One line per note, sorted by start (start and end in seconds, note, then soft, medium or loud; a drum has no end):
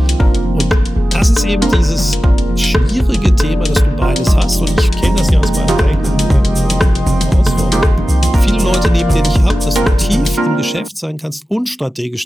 0.00 0.15 C2 medium
0.00 0.17 G#3 loud
0.00 0.17 A#3 medium
0.00 0.17 D#4 medium
0.00 0.17 F4 medium
0.00 0.17 G4 loud
0.09 0.15 F4 medium
0.09 closed hi-hat medium
0.20 0.92 F1 medium
0.20 1.58 A#3 medium
0.20 0.28 A#3 medium
0.20 1.58 C4 medium
0.20 1.58 D4 medium
0.20 1.58 F4 medium
0.20 1.58 A#4 loud
0.20 kick loud
0.34 closed hi-hat soft
0.45 0.59 F3 medium
0.60 closed hi-hat medium
0.71 kick loud
0.71 cross-stick loud
0.85 closed hi-hat soft
0.96 1.68 F1 loud
0.96 1.10 G#4 medium
1.11 closed hi-hat medium
1.11 mid tom medium
1.22 1.35 A#3 medium
1.22 kick loud
1.36 1.46 D4 loud
1.36 cross-stick medium
1.36 closed hi-hat soft
1.61 1.68 G#3 medium
1.61 2.21 A#3 loud
1.61 2.21 C4 medium
1.61 2.21 D4 medium
1.61 2.21 F4 medium
1.61 2.21 A#4 loud
1.61 closed hi-hat medium
1.73 2.19 F1 medium
1.73 kick loud
1.73 cross-stick loud
1.87 1.97 F4 medium
1.98 mid tom medium
2.13 2.19 A#4 medium
2.13 closed hi-hat medium
2.23 2.96 F1 medium
2.23 3.62 A#3 medium
2.23 2.32 A#3 medium
2.23 3.62 C4 medium
2.23 3.62 D4 medium
2.23 3.62 F4 medium
2.23 3.62 A#4 loud
2.23 kick loud
2.38 closed hi-hat soft
2.49 2.62 F3 medium
2.64 closed hi-hat medium
2.75 2.88 A#3 medium
2.75 kick loud
2.75 cross-stick loud
2.89 closed hi-hat soft
3.00 3.20 F1 loud
3.00 3.13 G#4 medium
3.00 kick medium
3.14 closed hi-hat medium
3.14 mid tom medium
3.25 3.75 F1 loud
3.25 3.38 A#3 medium
3.25 kick loud
3.39 3.49 D4 loud
3.39 cross-stick medium
3.39 closed hi-hat soft
3.65 3.76 D4 medium
3.65 closed hi-hat medium
3.76 3.96 G#1 loud
3.76 kick loud
3.76 cross-stick loud
3.76 mid tom medium
3.91 4.01 A#3 medium
4.01 4.12 F1 medium
4.01 4.15 A#3 medium
4.01 4.15 C4 medium
4.01 4.15 D4 medium
4.01 4.15 F4 medium
4.01 4.15 A#4 loud
4.16 4.26 F3 medium
4.16 closed hi-hat medium
4.27 4.99 F1 medium
4.27 4.35 F3 medium
4.27 5.65 G#3 medium
4.27 8.30 G#3 medium
4.27 5.65 A#3 medium
4.27 5.65 D#4 medium
4.27 5.65 F4 medium
4.27 5.65 G4 loud
4.27 8.30 D#5 medium
4.27 8.30 G5 medium
4.27 6.28 A#5 loud
4.27 kick loud
4.27 shaker soft
4.42 closed hi-hat soft
4.52 4.65 C3 medium
4.52 shaker medium
4.67 closed hi-hat medium
4.67 muted conga soft
4.67 shaker medium
4.77 4.91 F3 medium
4.77 kick loud
4.77 cross-stick loud
4.77 shaker soft
4.93 closed hi-hat soft
5.03 5.75 F1 loud
5.03 5.11 C4 medium
5.03 muted conga soft
5.03 high conga loud
5.03 low conga medium
5.03 shaker medium
5.17 closed hi-hat medium
5.17 mid tom medium
5.17 shaker medium
5.28 5.42 F3 medium
5.28 kick loud
5.28 shaker soft
5.43 5.53 A#3 medium
5.43 cross-stick medium
5.43 closed hi-hat soft
5.43 muted conga soft
5.43 high conga medium
5.54 shaker medium
5.68 5.74 D#3 medium
5.68 6.28 G#3 loud
5.68 6.28 A#3 medium
5.68 6.28 D#4 medium
5.68 6.28 F4 medium
5.68 6.28 G4 loud
5.68 closed hi-hat medium
5.68 high conga medium
5.68 shaker medium
5.78 6.26 F1 medium
5.78 kick loud
5.78 cross-stick loud
5.78 muted conga soft
5.78 high conga medium
5.78 shaker soft
5.93 6.04 C4 medium
5.93 high conga loud
6.05 mid tom medium
6.05 high conga medium
6.05 shaker medium
6.19 6.25 F4 medium
6.19 closed hi-hat medium
6.19 muted conga medium
6.19 shaker soft
6.30 7.02 F1 loud
6.30 6.38 F3 medium
6.30 7.68 G#3 medium
6.30 7.68 A#3 medium
6.30 7.68 D#4 medium
6.30 7.68 F4 medium
6.30 7.68 G4 loud
6.30 10.33 C6 medium
6.30 kick loud
6.30 low conga medium
6.30 shaker soft
6.45 closed hi-hat soft
6.56 6.69 C3 medium
6.56 shaker medium
6.70 closed hi-hat medium
6.70 muted conga medium
6.70 shaker medium
6.81 6.95 F3 medium
6.81 kick loud
6.81 cross-stick loud
6.81 shaker soft
6.95 closed hi-hat soft
7.06 7.27 F1 loud
7.06 7.14 C4 medium
7.06 high conga medium
7.06 low conga medium
7.06 shaker medium
7.21 closed hi-hat medium
7.21 mid tom medium
7.21 shaker soft
7.32 8.04 F1 loud
7.32 7.45 F3 medium
7.32 kick loud
7.32 high conga loud
7.32 shaker soft
7.46 7.57 A#3 loud
7.46 cross-stick medium
7.46 closed hi-hat soft
7.46 muted conga soft
7.46 low conga medium
7.57 high conga medium
7.57 shaker medium
7.72 7.78 D#3 medium
7.72 8.31 G#3 loud
7.72 8.31 A#3 medium
7.72 8.31 D#4 medium
7.72 8.31 F4 medium
7.72 8.31 G4 loud
7.72 closed hi-hat medium
7.72 shaker soft
7.83 kick loud
7.83 cross-stick loud
7.83 mid tom medium
7.83 muted conga soft
7.83 shaker soft
7.98 8.07 C4 medium
7.98 high conga loud
8.08 8.28 C2 medium
8.08 shaker medium
8.23 8.29 F4 medium
8.23 closed hi-hat medium
8.23 muted conga medium
8.23 high conga medium
8.23 shaker medium
8.34 9.06 F1 medium
8.34 9.72 A#3 medium
8.34 8.42 A#3 medium
8.34 9.72 C4 medium
8.34 9.72 D4 medium
8.34 9.72 F4 medium
8.34 9.72 A#4 loud
8.34 10.35 A#4 medium
8.34 10.35 D5 medium
8.34 10.35 F5 medium
8.34 kick loud
8.34 shaker soft
8.48 closed hi-hat soft
8.59 8.72 F3 medium
8.59 shaker medium
8.74 closed hi-hat medium
8.74 muted conga soft
8.74 shaker soft
8.84 kick loud
8.84 cross-stick loud
8.84 shaker soft
8.99 closed hi-hat soft
9.09 9.82 F1 loud
9.09 9.18 F4 medium
9.09 muted conga soft
9.09 high conga loud
9.09 low conga medium
9.09 shaker medium
9.24 closed hi-hat medium
9.24 mid tom medium
9.24 shaker soft
9.35 9.49 A#3 medium
9.35 kick loud
9.35 shaker soft
9.50 9.60 D4 loud
9.50 cross-stick medium
9.50 closed hi-hat soft
9.50 muted conga soft
9.50 high conga loud
9.61 shaker medium
9.75 9.81 G#3 medium
9.75 10.35 A#3 loud
9.75 10.35 C4 medium
9.75 10.35 D4 medium
9.75 10.35 F4 medium
9.75 10.35 A#4 loud
9.75 closed hi-hat medium
9.75 high conga medium
9.75 shaker soft
9.86 10.33 F1 medium
9.86 kick loud
9.86 cross-stick loud
9.86 muted conga soft
9.86 high conga medium
9.86 shaker soft
10.01 10.11 F4 medium
10.01 high conga medium
10.12 mid tom loud
10.12 high conga medium
10.12 shaker medium
10.25 10.32 A#4 medium
10.25 closed hi-hat medium
10.25 muted conga medium
10.25 shaker medium
10.37 10.88 A#3 medium
10.37 10.88 C4 medium
10.37 10.88 D4 medium
10.37 10.88 F4 medium
10.37 10.88 A#4 loud